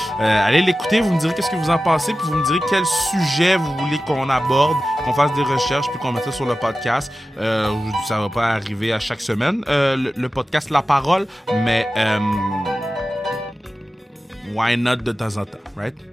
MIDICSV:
0, 0, Header, 1, 3, 480
1, 0, Start_track
1, 0, Key_signature, 2, "minor"
1, 0, Tempo, 591133
1, 668, Time_signature, 2, 2, 24, 8
1, 10986, End_track
2, 0, Start_track
2, 0, Title_t, "Quena"
2, 0, Program_c, 0, 77
2, 80, Note_on_c, 0, 81, 93
2, 439, Note_on_c, 0, 78, 80
2, 452, Note_off_c, 0, 81, 0
2, 674, Note_off_c, 0, 78, 0
2, 688, Note_on_c, 0, 76, 92
2, 1170, Note_on_c, 0, 78, 80
2, 1182, Note_off_c, 0, 76, 0
2, 1287, Note_on_c, 0, 79, 82
2, 1299, Note_off_c, 0, 78, 0
2, 1527, Note_on_c, 0, 81, 82
2, 1539, Note_off_c, 0, 79, 0
2, 1638, Note_off_c, 0, 81, 0
2, 1658, Note_on_c, 0, 83, 94
2, 1757, Note_off_c, 0, 83, 0
2, 1766, Note_on_c, 0, 86, 94
2, 1867, Note_off_c, 0, 86, 0
2, 1872, Note_on_c, 0, 86, 99
2, 2095, Note_off_c, 0, 86, 0
2, 2122, Note_on_c, 0, 85, 82
2, 2160, Note_on_c, 0, 83, 89
2, 2169, Note_off_c, 0, 85, 0
2, 2340, Note_off_c, 0, 83, 0
2, 2359, Note_on_c, 0, 81, 79
2, 2467, Note_off_c, 0, 81, 0
2, 2479, Note_on_c, 0, 79, 80
2, 3284, Note_off_c, 0, 79, 0
2, 3570, Note_on_c, 0, 83, 105
2, 3932, Note_on_c, 0, 81, 99
2, 3944, Note_off_c, 0, 83, 0
2, 4292, Note_on_c, 0, 83, 94
2, 4304, Note_off_c, 0, 81, 0
2, 5004, Note_off_c, 0, 83, 0
2, 9328, Note_on_c, 0, 78, 88
2, 9681, Note_on_c, 0, 81, 88
2, 9694, Note_off_c, 0, 78, 0
2, 9792, Note_off_c, 0, 81, 0
2, 9797, Note_on_c, 0, 83, 89
2, 10130, Note_off_c, 0, 83, 0
2, 10156, Note_on_c, 0, 81, 85
2, 10267, Note_off_c, 0, 81, 0
2, 10283, Note_on_c, 0, 79, 88
2, 10390, Note_off_c, 0, 79, 0
2, 10401, Note_on_c, 0, 76, 83
2, 10524, Note_on_c, 0, 74, 83
2, 10536, Note_off_c, 0, 76, 0
2, 10986, Note_off_c, 0, 74, 0
2, 10986, End_track
3, 0, Start_track
3, 0, Title_t, "Charango"
3, 0, Program_c, 1, 24
3, 74, Note_on_c, 1, 78, 56
3, 88, Note_on_c, 1, 74, 43
3, 190, Note_off_c, 1, 78, 0
3, 193, Note_off_c, 1, 74, 0
3, 196, Note_on_c, 1, 69, 78
3, 205, Note_on_c, 1, 74, 86
3, 207, Note_on_c, 1, 78, 95
3, 432, Note_off_c, 1, 69, 0
3, 437, Note_off_c, 1, 74, 0
3, 437, Note_off_c, 1, 78, 0
3, 444, Note_on_c, 1, 69, 59
3, 451, Note_on_c, 1, 74, 56
3, 456, Note_on_c, 1, 78, 63
3, 548, Note_off_c, 1, 78, 0
3, 556, Note_off_c, 1, 69, 0
3, 557, Note_off_c, 1, 74, 0
3, 558, Note_on_c, 1, 78, 52
3, 566, Note_on_c, 1, 74, 42
3, 666, Note_off_c, 1, 74, 0
3, 673, Note_off_c, 1, 78, 0
3, 673, Note_on_c, 1, 79, 82
3, 674, Note_on_c, 1, 67, 78
3, 676, Note_on_c, 1, 71, 87
3, 676, Note_on_c, 1, 74, 90
3, 678, Note_on_c, 1, 83, 86
3, 898, Note_off_c, 1, 79, 0
3, 907, Note_off_c, 1, 71, 0
3, 907, Note_off_c, 1, 74, 0
3, 907, Note_on_c, 1, 79, 58
3, 911, Note_off_c, 1, 67, 0
3, 911, Note_off_c, 1, 83, 0
3, 916, Note_on_c, 1, 71, 60
3, 917, Note_on_c, 1, 74, 60
3, 921, Note_on_c, 1, 83, 66
3, 1024, Note_off_c, 1, 83, 0
3, 1028, Note_off_c, 1, 79, 0
3, 1030, Note_off_c, 1, 74, 0
3, 1033, Note_off_c, 1, 71, 0
3, 1034, Note_on_c, 1, 83, 56
3, 1040, Note_on_c, 1, 74, 49
3, 1047, Note_on_c, 1, 71, 44
3, 1145, Note_off_c, 1, 71, 0
3, 1146, Note_off_c, 1, 83, 0
3, 1148, Note_off_c, 1, 74, 0
3, 1149, Note_on_c, 1, 67, 85
3, 1154, Note_on_c, 1, 79, 79
3, 1155, Note_on_c, 1, 71, 76
3, 1155, Note_on_c, 1, 83, 89
3, 1157, Note_on_c, 1, 74, 87
3, 1384, Note_off_c, 1, 79, 0
3, 1388, Note_off_c, 1, 71, 0
3, 1389, Note_off_c, 1, 67, 0
3, 1392, Note_off_c, 1, 74, 0
3, 1393, Note_off_c, 1, 83, 0
3, 1393, Note_on_c, 1, 79, 53
3, 1398, Note_on_c, 1, 71, 57
3, 1402, Note_on_c, 1, 74, 53
3, 1406, Note_on_c, 1, 83, 62
3, 1504, Note_off_c, 1, 83, 0
3, 1512, Note_off_c, 1, 79, 0
3, 1514, Note_off_c, 1, 71, 0
3, 1514, Note_on_c, 1, 83, 53
3, 1516, Note_off_c, 1, 74, 0
3, 1525, Note_on_c, 1, 74, 46
3, 1528, Note_on_c, 1, 71, 38
3, 1628, Note_off_c, 1, 71, 0
3, 1632, Note_off_c, 1, 74, 0
3, 1632, Note_off_c, 1, 83, 0
3, 1638, Note_on_c, 1, 71, 77
3, 1642, Note_on_c, 1, 74, 76
3, 1646, Note_on_c, 1, 78, 86
3, 1863, Note_off_c, 1, 71, 0
3, 1871, Note_off_c, 1, 74, 0
3, 1872, Note_on_c, 1, 71, 56
3, 1876, Note_off_c, 1, 78, 0
3, 1880, Note_on_c, 1, 74, 62
3, 1885, Note_on_c, 1, 78, 65
3, 1988, Note_off_c, 1, 78, 0
3, 1992, Note_off_c, 1, 71, 0
3, 1996, Note_off_c, 1, 74, 0
3, 1998, Note_on_c, 1, 78, 52
3, 2008, Note_on_c, 1, 74, 42
3, 2112, Note_off_c, 1, 74, 0
3, 2114, Note_off_c, 1, 78, 0
3, 2120, Note_on_c, 1, 71, 77
3, 2122, Note_on_c, 1, 74, 92
3, 2128, Note_on_c, 1, 78, 84
3, 2345, Note_off_c, 1, 71, 0
3, 2351, Note_off_c, 1, 74, 0
3, 2355, Note_off_c, 1, 78, 0
3, 2355, Note_on_c, 1, 71, 61
3, 2361, Note_on_c, 1, 74, 64
3, 2364, Note_on_c, 1, 78, 58
3, 2473, Note_off_c, 1, 71, 0
3, 2475, Note_off_c, 1, 78, 0
3, 2476, Note_off_c, 1, 74, 0
3, 2485, Note_on_c, 1, 78, 53
3, 2493, Note_on_c, 1, 74, 38
3, 2597, Note_off_c, 1, 74, 0
3, 2597, Note_off_c, 1, 78, 0
3, 2600, Note_on_c, 1, 67, 78
3, 2600, Note_on_c, 1, 79, 83
3, 2604, Note_on_c, 1, 64, 78
3, 2605, Note_on_c, 1, 83, 85
3, 2606, Note_on_c, 1, 76, 82
3, 2820, Note_off_c, 1, 79, 0
3, 2824, Note_off_c, 1, 64, 0
3, 2828, Note_off_c, 1, 76, 0
3, 2829, Note_off_c, 1, 83, 0
3, 2830, Note_on_c, 1, 79, 61
3, 2833, Note_on_c, 1, 64, 57
3, 2836, Note_off_c, 1, 67, 0
3, 2838, Note_on_c, 1, 76, 59
3, 2839, Note_on_c, 1, 83, 67
3, 2941, Note_off_c, 1, 83, 0
3, 2951, Note_off_c, 1, 76, 0
3, 2951, Note_off_c, 1, 79, 0
3, 2951, Note_on_c, 1, 83, 56
3, 2953, Note_off_c, 1, 64, 0
3, 2960, Note_on_c, 1, 76, 48
3, 2963, Note_on_c, 1, 64, 39
3, 3064, Note_off_c, 1, 83, 0
3, 3065, Note_off_c, 1, 64, 0
3, 3065, Note_off_c, 1, 76, 0
3, 3066, Note_on_c, 1, 67, 90
3, 3071, Note_on_c, 1, 79, 91
3, 3074, Note_on_c, 1, 64, 98
3, 3074, Note_on_c, 1, 83, 99
3, 3075, Note_on_c, 1, 76, 97
3, 3292, Note_off_c, 1, 79, 0
3, 3300, Note_off_c, 1, 76, 0
3, 3301, Note_off_c, 1, 64, 0
3, 3302, Note_on_c, 1, 79, 65
3, 3305, Note_off_c, 1, 83, 0
3, 3309, Note_off_c, 1, 67, 0
3, 3309, Note_on_c, 1, 76, 69
3, 3311, Note_on_c, 1, 64, 67
3, 3315, Note_on_c, 1, 83, 67
3, 3422, Note_off_c, 1, 76, 0
3, 3422, Note_off_c, 1, 83, 0
3, 3427, Note_off_c, 1, 79, 0
3, 3431, Note_on_c, 1, 76, 50
3, 3431, Note_on_c, 1, 83, 53
3, 3432, Note_off_c, 1, 64, 0
3, 3442, Note_on_c, 1, 64, 42
3, 3548, Note_off_c, 1, 64, 0
3, 3551, Note_on_c, 1, 69, 72
3, 3552, Note_off_c, 1, 76, 0
3, 3552, Note_off_c, 1, 83, 0
3, 3557, Note_on_c, 1, 74, 82
3, 3559, Note_on_c, 1, 78, 87
3, 3778, Note_off_c, 1, 69, 0
3, 3784, Note_off_c, 1, 74, 0
3, 3788, Note_on_c, 1, 69, 59
3, 3793, Note_off_c, 1, 78, 0
3, 3798, Note_on_c, 1, 74, 62
3, 3802, Note_on_c, 1, 78, 64
3, 3899, Note_off_c, 1, 78, 0
3, 3909, Note_on_c, 1, 78, 51
3, 3911, Note_off_c, 1, 69, 0
3, 3911, Note_off_c, 1, 74, 0
3, 3920, Note_on_c, 1, 74, 40
3, 4025, Note_off_c, 1, 74, 0
3, 4029, Note_off_c, 1, 78, 0
3, 4034, Note_on_c, 1, 69, 89
3, 4035, Note_on_c, 1, 74, 77
3, 4038, Note_on_c, 1, 78, 97
3, 4267, Note_off_c, 1, 69, 0
3, 4275, Note_off_c, 1, 74, 0
3, 4276, Note_off_c, 1, 78, 0
3, 4277, Note_on_c, 1, 69, 61
3, 4287, Note_on_c, 1, 74, 61
3, 4292, Note_on_c, 1, 78, 66
3, 4392, Note_off_c, 1, 78, 0
3, 4396, Note_off_c, 1, 69, 0
3, 4401, Note_off_c, 1, 74, 0
3, 4401, Note_on_c, 1, 78, 47
3, 4414, Note_on_c, 1, 74, 44
3, 4512, Note_off_c, 1, 74, 0
3, 4512, Note_off_c, 1, 78, 0
3, 4516, Note_on_c, 1, 71, 77
3, 4522, Note_on_c, 1, 74, 84
3, 4522, Note_on_c, 1, 78, 88
3, 4748, Note_off_c, 1, 71, 0
3, 4754, Note_off_c, 1, 74, 0
3, 4758, Note_off_c, 1, 78, 0
3, 4758, Note_on_c, 1, 71, 54
3, 4764, Note_on_c, 1, 74, 63
3, 4772, Note_on_c, 1, 78, 58
3, 4862, Note_off_c, 1, 78, 0
3, 4872, Note_on_c, 1, 78, 59
3, 4876, Note_off_c, 1, 71, 0
3, 4876, Note_off_c, 1, 74, 0
3, 4885, Note_on_c, 1, 74, 43
3, 4993, Note_off_c, 1, 78, 0
3, 4995, Note_off_c, 1, 74, 0
3, 4999, Note_on_c, 1, 71, 92
3, 5005, Note_on_c, 1, 74, 99
3, 5008, Note_on_c, 1, 78, 99
3, 5225, Note_off_c, 1, 71, 0
3, 5232, Note_off_c, 1, 74, 0
3, 5235, Note_off_c, 1, 78, 0
3, 5235, Note_on_c, 1, 71, 63
3, 5242, Note_on_c, 1, 74, 70
3, 5245, Note_on_c, 1, 78, 65
3, 5353, Note_off_c, 1, 78, 0
3, 5355, Note_off_c, 1, 71, 0
3, 5359, Note_off_c, 1, 74, 0
3, 5363, Note_on_c, 1, 78, 55
3, 5372, Note_on_c, 1, 74, 43
3, 5471, Note_off_c, 1, 78, 0
3, 5478, Note_off_c, 1, 74, 0
3, 5480, Note_on_c, 1, 78, 73
3, 5488, Note_on_c, 1, 74, 56
3, 6171, Note_off_c, 1, 74, 0
3, 6197, Note_off_c, 1, 78, 0
3, 6202, Note_on_c, 1, 81, 71
3, 6207, Note_on_c, 1, 78, 61
3, 6426, Note_off_c, 1, 78, 0
3, 6440, Note_off_c, 1, 81, 0
3, 6443, Note_on_c, 1, 79, 65
3, 6443, Note_on_c, 1, 83, 67
3, 7128, Note_off_c, 1, 83, 0
3, 7129, Note_off_c, 1, 79, 0
3, 9316, Note_on_c, 1, 71, 75
3, 9323, Note_on_c, 1, 74, 77
3, 9324, Note_on_c, 1, 78, 83
3, 9549, Note_off_c, 1, 71, 0
3, 9554, Note_off_c, 1, 74, 0
3, 9559, Note_on_c, 1, 71, 54
3, 9560, Note_off_c, 1, 78, 0
3, 9563, Note_on_c, 1, 74, 56
3, 9569, Note_on_c, 1, 78, 62
3, 9677, Note_off_c, 1, 78, 0
3, 9678, Note_off_c, 1, 71, 0
3, 9680, Note_off_c, 1, 74, 0
3, 9686, Note_on_c, 1, 78, 56
3, 9699, Note_on_c, 1, 74, 42
3, 9797, Note_off_c, 1, 74, 0
3, 9801, Note_off_c, 1, 78, 0
3, 9801, Note_on_c, 1, 71, 71
3, 9807, Note_on_c, 1, 74, 82
3, 9811, Note_on_c, 1, 78, 88
3, 10026, Note_off_c, 1, 71, 0
3, 10032, Note_off_c, 1, 74, 0
3, 10036, Note_on_c, 1, 71, 55
3, 10039, Note_off_c, 1, 78, 0
3, 10042, Note_on_c, 1, 74, 62
3, 10049, Note_on_c, 1, 78, 64
3, 10150, Note_off_c, 1, 78, 0
3, 10155, Note_off_c, 1, 71, 0
3, 10158, Note_off_c, 1, 74, 0
3, 10160, Note_on_c, 1, 78, 52
3, 10171, Note_on_c, 1, 74, 44
3, 10267, Note_off_c, 1, 74, 0
3, 10269, Note_off_c, 1, 78, 0
3, 10270, Note_on_c, 1, 67, 73
3, 10272, Note_on_c, 1, 79, 72
3, 10275, Note_on_c, 1, 71, 86
3, 10277, Note_on_c, 1, 74, 79
3, 10279, Note_on_c, 1, 83, 85
3, 10507, Note_off_c, 1, 79, 0
3, 10510, Note_off_c, 1, 71, 0
3, 10511, Note_off_c, 1, 74, 0
3, 10512, Note_off_c, 1, 67, 0
3, 10514, Note_off_c, 1, 83, 0
3, 10516, Note_on_c, 1, 79, 55
3, 10520, Note_on_c, 1, 71, 64
3, 10521, Note_on_c, 1, 74, 58
3, 10523, Note_on_c, 1, 83, 67
3, 10626, Note_off_c, 1, 83, 0
3, 10633, Note_off_c, 1, 74, 0
3, 10634, Note_off_c, 1, 79, 0
3, 10636, Note_off_c, 1, 71, 0
3, 10636, Note_on_c, 1, 83, 54
3, 10643, Note_on_c, 1, 74, 49
3, 10647, Note_on_c, 1, 71, 47
3, 10749, Note_off_c, 1, 74, 0
3, 10750, Note_off_c, 1, 83, 0
3, 10751, Note_off_c, 1, 71, 0
3, 10753, Note_on_c, 1, 67, 78
3, 10755, Note_on_c, 1, 79, 81
3, 10759, Note_on_c, 1, 74, 90
3, 10760, Note_on_c, 1, 71, 84
3, 10760, Note_on_c, 1, 83, 87
3, 10986, Note_off_c, 1, 67, 0
3, 10986, Note_off_c, 1, 71, 0
3, 10986, Note_off_c, 1, 74, 0
3, 10986, Note_off_c, 1, 79, 0
3, 10986, Note_off_c, 1, 83, 0
3, 10986, End_track
0, 0, End_of_file